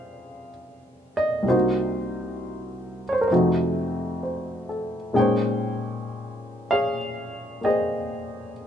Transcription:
0, 0, Header, 1, 2, 480
1, 0, Start_track
1, 0, Key_signature, -4, "minor"
1, 0, Tempo, 923077
1, 752, Time_signature, 4, 2, 24, 8
1, 4507, End_track
2, 0, Start_track
2, 0, Title_t, "Grand piano"
2, 0, Program_c, 0, 0
2, 0, Control_c, 0, 64, 127
2, 0, Note_on_c, 0, 41, 37
2, 0, Note_on_c, 0, 48, 31
2, 0, Note_on_c, 0, 56, 33
2, 0, Note_on_c, 0, 63, 33
2, 0, Note_on_c, 0, 68, 44
2, 0, Note_on_c, 0, 72, 44
2, 0, Note_on_c, 0, 77, 61
2, 253, Note_off_c, 0, 77, 0
2, 583, Note_off_c, 0, 68, 0
2, 585, Note_off_c, 0, 72, 0
2, 608, Note_on_c, 0, 75, 72
2, 742, Note_on_c, 0, 36, 39
2, 750, Note_off_c, 0, 48, 0
2, 751, Note_off_c, 0, 41, 0
2, 757, Note_on_c, 0, 48, 35
2, 758, Note_off_c, 0, 56, 0
2, 759, Control_c, 0, 64, 0
2, 761, Note_off_c, 0, 63, 0
2, 762, Note_off_c, 0, 75, 0
2, 771, Note_on_c, 0, 72, 66
2, 772, Note_on_c, 0, 58, 35
2, 777, Note_on_c, 0, 66, 49
2, 781, Note_on_c, 0, 63, 48
2, 796, Note_off_c, 0, 66, 0
2, 804, Note_on_c, 0, 66, 39
2, 865, Control_c, 0, 64, 127
2, 1579, Note_off_c, 0, 72, 0
2, 1607, Note_on_c, 0, 73, 55
2, 1626, Note_on_c, 0, 72, 57
2, 1629, Note_off_c, 0, 73, 0
2, 1653, Note_off_c, 0, 72, 0
2, 1671, Note_on_c, 0, 70, 56
2, 1691, Note_off_c, 0, 70, 0
2, 1704, Note_on_c, 0, 72, 55
2, 1705, Note_off_c, 0, 63, 0
2, 1706, Note_off_c, 0, 36, 0
2, 1714, Note_off_c, 0, 48, 0
2, 1718, Control_c, 0, 64, 0
2, 1721, Note_off_c, 0, 58, 0
2, 1721, Note_on_c, 0, 48, 42
2, 1723, Note_off_c, 0, 66, 0
2, 1723, Note_off_c, 0, 72, 0
2, 1724, Note_on_c, 0, 41, 48
2, 1726, Note_on_c, 0, 57, 41
2, 1727, Note_on_c, 0, 63, 42
2, 1731, Note_on_c, 0, 66, 48
2, 1820, Control_c, 0, 64, 127
2, 2200, Note_on_c, 0, 72, 34
2, 2439, Note_on_c, 0, 69, 36
2, 2577, Note_off_c, 0, 72, 0
2, 2665, Note_off_c, 0, 63, 0
2, 2668, Note_on_c, 0, 58, 37
2, 2671, Note_on_c, 0, 46, 40
2, 2671, Note_on_c, 0, 56, 40
2, 2673, Note_on_c, 0, 61, 38
2, 2673, Note_on_c, 0, 63, 39
2, 2675, Note_off_c, 0, 48, 0
2, 2676, Note_off_c, 0, 41, 0
2, 2677, Note_off_c, 0, 57, 0
2, 2677, Control_c, 0, 64, 0
2, 2678, Note_on_c, 0, 68, 47
2, 2679, Note_off_c, 0, 66, 0
2, 2685, Note_on_c, 0, 79, 62
2, 2701, Note_on_c, 0, 72, 52
2, 2701, Note_on_c, 0, 73, 49
2, 2773, Note_off_c, 0, 69, 0
2, 2777, Control_c, 0, 64, 127
2, 3487, Note_off_c, 0, 73, 0
2, 3488, Note_on_c, 0, 77, 73
2, 3489, Note_off_c, 0, 68, 0
2, 3494, Note_on_c, 0, 73, 44
2, 3497, Note_on_c, 0, 68, 47
2, 3507, Note_off_c, 0, 79, 0
2, 3624, Note_off_c, 0, 72, 0
2, 3950, Note_off_c, 0, 58, 0
2, 3958, Note_on_c, 0, 58, 33
2, 3972, Note_on_c, 0, 79, 36
2, 3975, Note_off_c, 0, 68, 0
2, 3976, Note_off_c, 0, 77, 0
2, 3977, Note_on_c, 0, 75, 69
2, 3982, Note_on_c, 0, 68, 48
2, 3987, Note_on_c, 0, 72, 46
2, 4424, Note_off_c, 0, 73, 0
2, 4507, Note_off_c, 0, 46, 0
2, 4507, Note_off_c, 0, 56, 0
2, 4507, Note_off_c, 0, 58, 0
2, 4507, Note_off_c, 0, 61, 0
2, 4507, Note_off_c, 0, 63, 0
2, 4507, Note_off_c, 0, 68, 0
2, 4507, Note_off_c, 0, 72, 0
2, 4507, Note_off_c, 0, 75, 0
2, 4507, Note_off_c, 0, 79, 0
2, 4507, End_track
0, 0, End_of_file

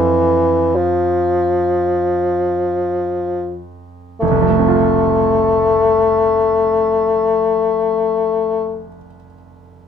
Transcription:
0, 0, Header, 1, 3, 480
1, 0, Start_track
1, 0, Key_signature, -1, "major"
1, 0, Tempo, 500000
1, 9484, End_track
2, 0, Start_track
2, 0, Title_t, "Grand piano"
2, 0, Program_c, 0, 0
2, 0, Control_c, 0, 64, 127
2, 0, Note_on_c, 0, 41, 37
2, 0, Note_on_c, 0, 69, 27
2, 0, Note_on_c, 0, 72, 27
2, 0, Note_on_c, 0, 77, 29
2, 3994, Note_off_c, 0, 41, 0
2, 4001, Note_off_c, 0, 69, 0
2, 4007, Note_off_c, 0, 72, 0
2, 4010, Note_off_c, 0, 77, 0
2, 4053, Note_on_c, 0, 29, 38
2, 4070, Control_c, 0, 64, 0
2, 4138, Note_on_c, 0, 36, 32
2, 4233, Note_on_c, 0, 53, 30
2, 4273, Control_c, 0, 64, 127
2, 4315, Note_on_c, 0, 57, 31
2, 4405, Note_on_c, 0, 60, 30
2, 4495, Note_on_c, 0, 65, 31
2, 8522, Note_off_c, 0, 29, 0
2, 8607, Note_off_c, 0, 36, 0
2, 8702, Note_off_c, 0, 53, 0
2, 8784, Note_off_c, 0, 57, 0
2, 8875, Note_off_c, 0, 60, 0
2, 8965, Note_off_c, 0, 65, 0
2, 9484, End_track
3, 0, Start_track
3, 0, Title_t, "Bassoon"
3, 0, Program_c, 1, 70
3, 0, Note_on_c, 1, 52, 57
3, 729, Note_on_c, 1, 53, 44
3, 744, Note_off_c, 1, 52, 0
3, 3479, Note_off_c, 1, 53, 0
3, 4034, Note_on_c, 1, 57, 47
3, 8504, Note_off_c, 1, 57, 0
3, 9484, End_track
0, 0, End_of_file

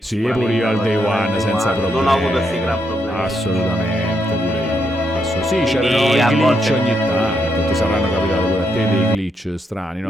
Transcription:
0, 0, Header, 1, 5, 480
1, 0, Start_track
1, 0, Key_signature, 3, "major"
1, 0, Tempo, 978793
1, 122, Time_signature, 6, 3, 24, 8
1, 1083, Tempo, 916031
1, 3963, Tempo, 961538
1, 4684, End_track
2, 0, Start_track
2, 0, Title_t, "Violin"
2, 0, Program_c, 0, 40
2, 123, Note_on_c, 0, 76, 34
2, 1548, Note_off_c, 0, 76, 0
2, 1568, Note_on_c, 0, 76, 36
2, 2982, Note_off_c, 0, 76, 0
2, 3000, Note_on_c, 0, 76, 45
2, 4410, Note_off_c, 0, 76, 0
2, 4431, Note_on_c, 0, 76, 51
2, 4684, Note_off_c, 0, 76, 0
2, 4684, End_track
3, 0, Start_track
3, 0, Title_t, "Viola"
3, 0, Program_c, 1, 41
3, 123, Note_on_c, 1, 61, 31
3, 1549, Note_off_c, 1, 61, 0
3, 1565, Note_on_c, 1, 61, 36
3, 2980, Note_off_c, 1, 61, 0
3, 2997, Note_on_c, 1, 61, 46
3, 4409, Note_off_c, 1, 61, 0
3, 4434, Note_on_c, 1, 61, 52
3, 4684, Note_off_c, 1, 61, 0
3, 4684, End_track
4, 0, Start_track
4, 0, Title_t, "Violin"
4, 0, Program_c, 2, 40
4, 126, Note_on_c, 2, 57, 30
4, 239, Note_on_c, 2, 61, 28
4, 246, Note_off_c, 2, 57, 0
4, 363, Note_on_c, 2, 64, 26
4, 371, Note_off_c, 2, 61, 0
4, 485, Note_on_c, 2, 69, 25
4, 493, Note_off_c, 2, 64, 0
4, 605, Note_on_c, 2, 64, 28
4, 613, Note_off_c, 2, 69, 0
4, 728, Note_on_c, 2, 61, 28
4, 735, Note_off_c, 2, 64, 0
4, 851, Note_on_c, 2, 57, 32
4, 859, Note_off_c, 2, 61, 0
4, 965, Note_on_c, 2, 61, 27
4, 973, Note_off_c, 2, 57, 0
4, 1083, Note_on_c, 2, 64, 31
4, 1090, Note_off_c, 2, 61, 0
4, 1205, Note_on_c, 2, 69, 28
4, 1213, Note_off_c, 2, 64, 0
4, 1331, Note_on_c, 2, 64, 30
4, 1339, Note_off_c, 2, 69, 0
4, 1445, Note_on_c, 2, 61, 28
4, 1453, Note_off_c, 2, 64, 0
4, 1562, Note_off_c, 2, 61, 0
4, 1565, Note_on_c, 2, 57, 33
4, 1683, Note_on_c, 2, 61, 31
4, 1690, Note_off_c, 2, 57, 0
4, 1800, Note_on_c, 2, 64, 31
4, 1807, Note_off_c, 2, 61, 0
4, 1916, Note_on_c, 2, 69, 33
4, 1924, Note_off_c, 2, 64, 0
4, 2041, Note_on_c, 2, 64, 32
4, 2049, Note_off_c, 2, 69, 0
4, 2160, Note_on_c, 2, 61, 35
4, 2168, Note_off_c, 2, 64, 0
4, 2277, Note_on_c, 2, 57, 40
4, 2285, Note_off_c, 2, 61, 0
4, 2396, Note_on_c, 2, 61, 34
4, 2404, Note_off_c, 2, 57, 0
4, 2511, Note_on_c, 2, 64, 36
4, 2519, Note_off_c, 2, 61, 0
4, 2626, Note_on_c, 2, 69, 37
4, 2634, Note_off_c, 2, 64, 0
4, 2759, Note_on_c, 2, 64, 37
4, 2767, Note_off_c, 2, 69, 0
4, 2873, Note_on_c, 2, 61, 36
4, 2881, Note_off_c, 2, 64, 0
4, 2996, Note_off_c, 2, 61, 0
4, 2999, Note_on_c, 2, 57, 43
4, 3120, Note_on_c, 2, 61, 40
4, 3128, Note_off_c, 2, 57, 0
4, 3236, Note_on_c, 2, 64, 38
4, 3244, Note_off_c, 2, 61, 0
4, 3356, Note_on_c, 2, 69, 37
4, 3364, Note_off_c, 2, 64, 0
4, 3480, Note_on_c, 2, 64, 41
4, 3488, Note_off_c, 2, 69, 0
4, 3593, Note_on_c, 2, 61, 43
4, 3601, Note_off_c, 2, 64, 0
4, 3721, Note_on_c, 2, 57, 49
4, 3729, Note_off_c, 2, 61, 0
4, 3840, Note_on_c, 2, 61, 43
4, 3848, Note_off_c, 2, 57, 0
4, 3960, Note_on_c, 2, 64, 44
4, 3968, Note_off_c, 2, 61, 0
4, 4076, Note_on_c, 2, 69, 44
4, 4084, Note_off_c, 2, 64, 0
4, 4190, Note_on_c, 2, 64, 46
4, 4198, Note_off_c, 2, 69, 0
4, 4308, Note_on_c, 2, 61, 41
4, 4316, Note_off_c, 2, 64, 0
4, 4423, Note_off_c, 2, 61, 0
4, 4426, Note_on_c, 2, 57, 49
4, 4550, Note_on_c, 2, 61, 44
4, 4558, Note_off_c, 2, 57, 0
4, 4682, Note_off_c, 2, 61, 0
4, 4684, End_track
5, 0, Start_track
5, 0, Title_t, "Cello"
5, 0, Program_c, 3, 42
5, 120, Note_on_c, 3, 45, 35
5, 730, Note_off_c, 3, 45, 0
5, 847, Note_on_c, 3, 40, 35
5, 1445, Note_off_c, 3, 40, 0
5, 1564, Note_on_c, 3, 45, 38
5, 2160, Note_off_c, 3, 45, 0
5, 2281, Note_on_c, 3, 40, 42
5, 2882, Note_off_c, 3, 40, 0
5, 3000, Note_on_c, 3, 45, 48
5, 3596, Note_off_c, 3, 45, 0
5, 3716, Note_on_c, 3, 40, 49
5, 4310, Note_off_c, 3, 40, 0
5, 4429, Note_on_c, 3, 45, 56
5, 4684, Note_off_c, 3, 45, 0
5, 4684, End_track
0, 0, End_of_file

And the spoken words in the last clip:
Sì, pure io al day one al senza one. problemi. Non ho avuto questi gran problemi. Assolutamente, pure io. Assol- sì, c'erano i glitch ogni tanto. Ti saranno capitati pure a te dei glitch strani, no?